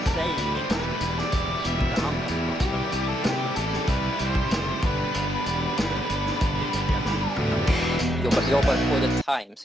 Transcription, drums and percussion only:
0.06 kick loud
0.06 closed hi-hat medium
0.37 closed hi-hat medium
0.70 snare loud
0.70 closed hi-hat medium
1.00 closed hi-hat medium
1.18 snare soft
1.32 kick medium
1.32 closed hi-hat medium
1.65 closed hi-hat medium
1.81 kick medium
1.96 snare loud
1.96 closed hi-hat medium
2.28 closed hi-hat medium
2.60 kick medium
2.60 closed hi-hat medium
2.92 closed hi-hat medium
3.24 snare loud
3.24 closed hi-hat medium
3.56 closed hi-hat medium
3.73 snare soft
3.87 kick medium
3.87 closed hi-hat medium
4.19 closed hi-hat medium
4.35 kick medium
4.51 snare medium
4.51 closed hi-hat medium
4.82 kick loud
4.82 closed hi-hat medium
5.14 closed hi-hat medium
5.46 closed hi-hat medium
5.77 snare loud
5.77 closed hi-hat medium
6.10 closed hi-hat medium
6.26 snare soft
6.41 kick loud
6.41 closed hi-hat medium
6.73 closed hi-hat medium
6.89 kick medium
7.05 snare medium
7.36 mid tom medium
7.51 floor tom medium
7.67 kick loud
7.67 crash loud
7.67 tambourine soft
7.84 tambourine soft
7.99 closed hi-hat medium
7.99 tambourine medium
8.31 snare loud
8.31 closed hi-hat medium
8.31 tambourine medium
8.47 tambourine soft
8.62 kick loud
8.62 tambourine medium
8.62 crash loud
9.10 tambourine medium

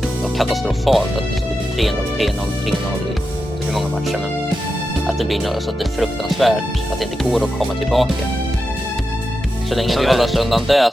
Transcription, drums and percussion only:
0.03 hi-hat pedal medium
0.03 open hi-hat medium
0.48 hi-hat pedal medium
0.48 open hi-hat medium
0.93 snare loud
0.93 hi-hat pedal medium
0.93 open hi-hat medium
1.37 kick medium
1.37 hi-hat pedal medium
1.37 open hi-hat medium
1.60 snare soft
1.60 open hi-hat medium
1.82 kick medium
1.82 hi-hat pedal medium
1.82 open hi-hat loud
2.05 hi-hat pedal medium
2.27 kick loud
2.27 hi-hat pedal medium
2.27 open hi-hat medium
2.50 open hi-hat medium
2.72 snare loud
2.72 hi-hat pedal medium
2.72 open hi-hat loud
2.94 hi-hat pedal medium
3.17 kick loud
3.17 hi-hat pedal medium
3.17 open hi-hat medium
3.62 hi-hat pedal medium
3.62 open hi-hat medium
4.06 hi-hat pedal medium
4.06 open hi-hat medium
4.51 snare loud
4.51 hi-hat pedal medium
4.51 open hi-hat medium
4.96 hi-hat pedal medium
4.96 open hi-hat medium
5.40 hi-hat pedal medium
5.40 open hi-hat medium
5.85 kick loud
5.85 hi-hat pedal medium
5.85 open hi-hat medium
6.30 snare loud
6.30 hi-hat pedal medium
6.30 open hi-hat loud
6.75 kick loud
6.75 hi-hat pedal medium
6.75 open hi-hat medium
7.20 hi-hat pedal medium
7.20 open hi-hat loud
7.64 hi-hat pedal medium
7.64 open hi-hat medium
8.09 snare loud
8.09 hi-hat pedal medium
8.09 open hi-hat medium
8.54 kick medium
8.54 hi-hat pedal medium
8.54 open hi-hat medium
8.77 snare soft
8.77 open hi-hat medium
8.98 kick medium
8.98 hi-hat pedal medium
8.98 open hi-hat medium
9.21 hi-hat pedal medium
9.43 kick loud
9.43 hi-hat pedal medium
9.43 open hi-hat medium
9.66 open hi-hat medium
9.89 snare medium
10.11 snare medium
10.33 snare loud
10.56 snare loud

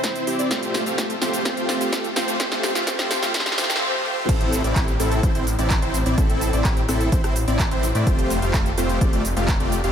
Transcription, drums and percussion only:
0.04 kick loud
0.04 snare medium
0.04 closed hi-hat loud
0.04 shaker medium
0.15 closed hi-hat soft
0.15 shaker soft
0.27 open hi-hat loud
0.39 closed hi-hat soft
0.39 shaker medium
0.51 kick loud
0.51 snare medium
0.51 closed hi-hat medium
0.51 shaker medium
0.63 closed hi-hat soft
0.63 shaker soft
0.74 snare medium
0.74 open hi-hat loud
0.86 closed hi-hat soft
0.86 shaker medium
0.98 kick loud
0.98 snare medium
0.98 closed hi-hat medium
0.98 shaker medium
1.10 closed hi-hat soft
1.10 shaker soft
1.22 snare medium
1.22 open hi-hat loud
1.33 closed hi-hat soft
1.33 shaker medium
1.45 kick loud
1.45 snare medium
1.45 closed hi-hat medium
1.45 shaker medium
1.57 closed hi-hat soft
1.57 shaker soft
1.69 snare medium
1.69 open hi-hat loud
1.81 closed hi-hat soft
1.81 shaker medium
1.93 kick loud
1.93 snare medium
1.93 closed hi-hat medium
1.93 shaker medium
2.04 closed hi-hat soft
2.04 shaker soft
2.16 snare medium
2.16 open hi-hat loud
2.28 closed hi-hat soft
2.28 shaker medium
2.40 kick loud
2.40 snare medium
2.40 closed hi-hat medium
2.40 shaker medium
2.52 snare medium
2.52 closed hi-hat soft
2.52 shaker soft
2.63 snare medium
2.63 open hi-hat loud
2.75 snare medium
2.75 closed hi-hat soft
2.75 shaker medium
2.87 kick loud
2.87 snare medium
2.87 closed hi-hat medium
2.87 shaker medium
2.99 snare medium
2.99 closed hi-hat soft
2.99 shaker soft
3.11 snare loud
3.11 open hi-hat loud
3.23 snare medium
3.23 closed hi-hat soft
3.23 shaker medium
3.34 kick loud
3.34 snare loud
3.34 closed hi-hat medium
3.34 shaker medium
3.40 snare medium
3.46 snare medium
3.46 closed hi-hat soft
3.46 shaker soft
3.52 snare medium
3.58 snare loud
3.58 open hi-hat loud
3.64 snare medium
3.70 snare loud
3.70 closed hi-hat soft
3.70 shaker medium
3.76 snare loud
4.29 kick loud
4.29 closed hi-hat medium
4.29 crash loud
4.29 shaker soft
4.41 closed hi-hat soft
4.52 open hi-hat loud
4.52 shaker medium
4.64 closed hi-hat soft
4.64 shaker soft
4.76 kick loud
4.76 clap loud
4.76 closed hi-hat medium
4.76 shaker soft
4.88 closed hi-hat soft
4.88 shaker soft
5.00 open hi-hat loud
5.00 shaker medium
5.12 closed hi-hat soft
5.12 shaker soft
5.23 kick loud
5.23 closed hi-hat medium
5.23 shaker soft
5.35 closed hi-hat soft
5.35 shaker soft
5.47 open hi-hat loud
5.47 shaker medium
5.59 closed hi-hat soft
5.59 shaker soft
5.70 kick loud
5.70 clap loud
5.70 closed hi-hat medium
5.70 shaker soft
5.82 closed hi-hat soft
5.94 open hi-hat loud
5.94 shaker medium
6.06 closed hi-hat soft
6.06 shaker soft
6.18 kick loud
6.18 closed hi-hat medium
6.18 shaker soft
6.30 closed hi-hat soft
6.41 open hi-hat loud
6.41 shaker medium
6.53 closed hi-hat soft
6.53 shaker soft
6.65 kick loud
6.65 clap loud
6.65 closed hi-hat medium
6.65 shaker soft
6.77 closed hi-hat soft
6.77 shaker soft
6.89 cross-stick medium
6.89 open hi-hat loud
6.89 shaker medium
7.00 closed hi-hat soft
7.00 shaker soft
7.12 kick loud
7.12 closed hi-hat medium
7.12 shaker soft
7.24 cross-stick medium
7.24 closed hi-hat soft
7.24 shaker soft
7.36 open hi-hat loud
7.36 shaker medium
7.48 closed hi-hat soft
7.48 shaker soft
7.59 kick loud
7.59 clap loud
7.59 closed hi-hat medium
7.59 shaker soft
7.71 closed hi-hat soft
7.83 open hi-hat loud
7.83 shaker medium
7.95 closed hi-hat soft
7.95 shaker soft
8.07 kick loud
8.07 closed hi-hat medium
8.07 shaker soft
8.19 closed hi-hat soft
8.30 open hi-hat loud
8.30 shaker medium
8.42 closed hi-hat soft
8.42 shaker soft
8.54 kick loud
8.54 clap loud
8.54 closed hi-hat medium
8.54 shaker soft
8.66 closed hi-hat soft
8.66 shaker soft
8.78 open hi-hat loud
8.78 shaker medium
8.89 closed hi-hat soft
8.89 shaker soft
9.01 kick loud
9.01 closed hi-hat medium
9.01 shaker soft
9.13 closed hi-hat soft
9.13 shaker soft
9.25 open hi-hat loud
9.25 shaker medium
9.37 closed hi-hat soft
9.37 shaker soft
9.48 kick loud
9.48 clap loud
9.48 closed hi-hat medium
9.48 shaker soft
9.60 closed hi-hat soft
9.72 open hi-hat loud
9.72 shaker medium
9.84 closed hi-hat soft
9.84 shaker soft

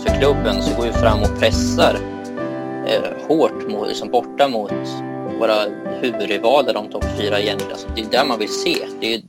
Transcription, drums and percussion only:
0.08 kick loud
0.08 shaker medium
0.24 shaker medium
0.52 shaker soft
0.67 snare loud
0.67 shaker medium
0.81 shaker medium
0.95 kick medium
1.10 kick medium
1.10 shaker soft
1.24 kick medium
1.24 shaker medium
1.38 shaker soft
1.53 kick medium
1.67 shaker medium
1.81 snare loud
1.81 shaker medium
1.96 shaker soft
2.25 shaker soft
7.02 kick medium
7.02 shaker medium
7.17 shaker soft
7.46 shaker soft
7.59 finger snap loud
7.59 shaker soft
7.74 shaker soft
7.89 kick medium
8.03 finger snap soft
8.03 shaker soft
8.18 shaker medium
8.32 shaker soft
8.61 shaker soft
8.74 finger snap medium
8.74 shaker medium
8.89 shaker soft
9.04 shaker soft

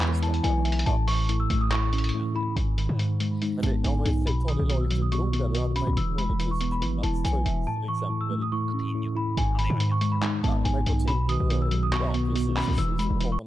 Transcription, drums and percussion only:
0.01 clap loud
0.01 closed hi-hat medium
0.23 closed hi-hat medium
0.34 closed hi-hat medium
0.44 closed hi-hat loud
0.65 closed hi-hat medium
0.72 closed hi-hat medium
0.79 closed hi-hat medium
0.86 closed hi-hat medium
1.08 open hi-hat medium
1.29 closed hi-hat medium
1.50 closed hi-hat medium
1.71 clap loud
1.71 closed hi-hat medium
1.93 closed hi-hat medium
1.98 closed hi-hat medium
2.04 closed hi-hat medium
2.09 closed hi-hat medium
2.57 closed hi-hat medium
2.78 closed hi-hat medium
2.99 closed hi-hat medium
3.20 closed hi-hat medium
3.42 closed hi-hat medium
3.63 closed hi-hat medium
3.84 closed hi-hat medium
4.06 closed hi-hat medium
4.27 closed hi-hat medium
4.48 closed hi-hat medium
4.70 closed hi-hat medium
4.91 closed hi-hat medium
5.12 closed hi-hat medium
5.33 closed hi-hat medium
5.55 closed hi-hat medium
5.76 closed hi-hat medium
5.97 closed hi-hat medium
6.18 closed hi-hat medium
6.40 closed hi-hat medium
6.61 closed hi-hat medium
6.82 closed hi-hat medium
7.03 closed hi-hat medium
7.25 closed hi-hat medium
7.46 closed hi-hat medium
9.37 closed hi-hat medium
9.59 closed hi-hat medium
9.80 closed hi-hat medium
10.01 closed hi-hat medium
10.22 clap loud
10.22 closed hi-hat medium
10.44 closed hi-hat medium
10.65 closed hi-hat medium
10.86 closed hi-hat medium
11.08 closed hi-hat medium
11.29 closed hi-hat medium
11.50 closed hi-hat medium
11.71 closed hi-hat medium
11.93 clap loud
11.93 closed hi-hat medium
12.14 closed hi-hat medium
12.36 closed hi-hat medium
12.57 clap loud
12.57 open hi-hat medium
12.78 closed hi-hat medium
12.99 closed hi-hat medium
13.21 closed hi-hat medium

